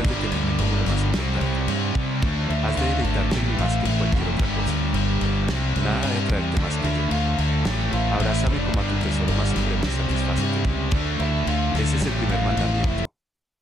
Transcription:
<<
  \new Staff \with { instrumentName = "Lead electric guitar" } { \time 4/4 \key d \minor \tempo 4 = 110 <d' d''>8 r2. r8 | r8 <e' e''>8 <f' f''>8 <a' a''>8 <g' g''>8 <f' f''>8 <e' e''>8 <g' g''>8~ | <g' g''>8 r2. r8 | r8 <e' e''>8 <f' f''>8 <a' a''>8 <g' g''>8 <f' f''>8 <e' e''>8 <d' d''>8~ |
<d' d''>8 r2. r8 | r8 <e' e''>8 <f' f''>8 <a' a''>8 <g' g''>8 <f' f''>4 <e' e''>8 | }
  \new Staff \with { instrumentName = "Harmonium" } { \time 4/4 \key d \minor << { <bes bes'>2 <c' c''>2 | <a a'>1 | <bes bes'>2 <c' c''>2 | <a a'>1 |
<bes bes'>2 <c' c''>2 | <d' d''>2 <c' c''>2 | } \\ { g'1 | f'2 e'2 | g'1 | f'2 e'2 |
g'2 g'2 | a'1 | } >> }
  \new Staff \with { instrumentName = "Harmonium" } { \clef bass \time 4/4 \key d \minor << { g1 | f2 e2 | g2 g2 | f2 e2 |
g1 | a2 a2 | } \\ { d2 e2 | d2 c2 | d2 e2 | d2 c2 |
d2 e2 | f2 c2 | } >> }
  \new Staff \with { instrumentName = "Distorted electric guitar" } { \clef bass \time 4/4 \key d \minor <g, d g>2 <c g c'>2 | <d a d'>2 <a, e a>2 | <g, d g>2 <c g c'>2 | <d a d'>2 <a, e a>2 |
<g, d g>2 <c g c'>2 | <d a d'>2 <a, e a>2 | }
  \new Staff \with { instrumentName = "Distorted electric guitar" } { \clef bass \time 4/4 \key d \minor <g, d g>2 <c g c'>2 | <d a d'>2 <a, e a>2 | <g, d g>2 <c g c'>2 | <d a d'>2 <a, e a>2 |
<g, d g>2 <c g c'>2 | <d a d'>2 <a, e a>2 | }
  \new Staff \with { instrumentName = "Fingered electric bass" } { \clef bass \time 4/4 \key d \minor g,,8 d,8 g,,8 g,,8 c,8 c,8 g,8 c8 | d,8 d,8 d,8 gis,,8 a,,8 a,,8 a,,8 f,,8 | g,,8 d,8 g,,8 g,,8 c,8 c,8 g,8 e,8 | d,8 d,8 d,8 d,8 a,,8 a,,8 a,,8 f,,8 |
g,,8 d,8 g,,8 g,,8 c,8 c,8 g,8 cis,8 | d,8 d,8 d,8 d,8 a,,8 a,,8 a,,8 f,,8 | }
  \new DrumStaff \with { instrumentName = "Drums" } \drummode { \time 4/4 <cymc bd>8 cymc8 cymc8 <cymc sn>8 <cymc sn>8 cymc8 cymc8 <cymc bd>8 | <cymc bd>8 cymc8 cymc8 cymc8 <cymc sn>8 cymc8 cymc8 <cymc bd>8 | <cymc bd>8 cymc8 cymc8 cymc8 <cymc sn>8 cymc8 cymc8 <cymc bd>8 | <cymc bd>8 cymc8 cymc8 cymc8 <cymc sn>8 cymc8 cymc8 <cymc bd>8 |
<cymc bd>8 cymc8 cymc8 <cymc sn>8 <cymc sn>8 cymc8 cymc8 <cymc bd>8 | <cymc bd>8 cymc8 cymc8 <cymc sn>8 <cymc sn>8 cymc8 cymc8 <cymc bd>8 | }
>>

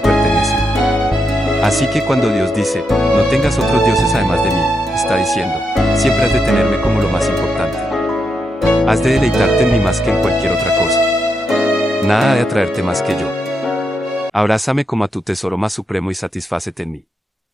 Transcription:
<<
  \new Staff \with { instrumentName = "Violin section" } { \time 4/4 \key cis \minor \tempo 4 = 84 gis''4 fis''8 e''2 b'8 | cis''4 a''4 a''8. gis''8. fis''8 | e''4 cis''2~ cis''8 r8 | cis''8 dis''4. e''2 |
dis''4 cis''8 cis''2 cis''8 | }
  \new Staff \with { instrumentName = "Upright piano" } { \time 4/4 \key cis \minor <cis' e' gis' dis''>4 <cis' e' gis' b' cis''>4 <cis' e' gis' e''>4 <cis' e' gis' e''>4 | <b e' a' cis''>4 <b e' a' cis''>4 <b e' a' cis''>4 <b e' a' cis''>4 | <cis' e' gis' e''>4 <cis' e' gis' dis''>4 <cis' e' gis' dis''>4 <cis' e' gis' dis''>4 | <b e' a' cis''>4 <b e' a' b'>4 <b e' a' cis''>4 <b e' a' e''>4 |
<cis' e' gis' dis''>4 <cis' e' gis' dis''>4 <cis' fis' ais' e''>4 <cis' fis' ais' fis''>4 | }
  \new Staff \with { instrumentName = "Upright piano" } { \clef bass \time 4/4 \key cis \minor <gis, gis>4. r2 r8 | <a, e>4. r2 r8 | <gis, gis>4. r4 e''16 fis''16 gis''16 b''8. | <a, e>4. r2 r8 |
<gis, gis>4. r8 cis4. r8 | }
  \new Staff \with { instrumentName = "Steel-string acoustic guitar" } { \time 4/4 \key cis \minor cis'16 r8 dis'16 b16 r8 cis'16 r16 dis'16 r16 e'16 r4 | b16 r8 cis'16 a16 r8 b16 r16 cis'16 r16 e'16 r4 | b16 r8 cis'16 gis16 r8 b16 r16 cis'16 r16 dis'16 r4 | b16 r8 cis'16 a16 r8 b16 r16 cis'16 r16 e'16 r4 |
b16 r8 cis'16 gis16 r8 b16 r16 cis'16 r16 e'16 r4 | }
  \new Staff \with { instrumentName = "Fingered electric bass" } { \clef bass \time 4/4 \key cis \minor gis,,8. gis,,8. gis,,2~ gis,,8 | a,,8. a,,8. a,,2~ a,,8 | gis,,8. gis,,8. gis,,2~ gis,,8 | a,,8. a,,8. a,,2~ a,,8 |
r1 | }
>>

